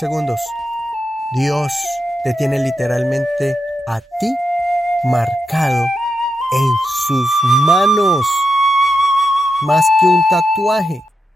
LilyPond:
\new Staff \with { instrumentName = "Flute" } { \time 6/8 \key d \minor \tempo 4. = 44 f''8 bes''8 a''8 g''8 f''8 e''8 | d''4 r8 f''4. | g''8 bes''8 c'''8 d'''4. | cis'''4. a''4 r8 | }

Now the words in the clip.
segundos. Dios te tiene literalmente a ti marcado en sus manos. Más que un tatuaje,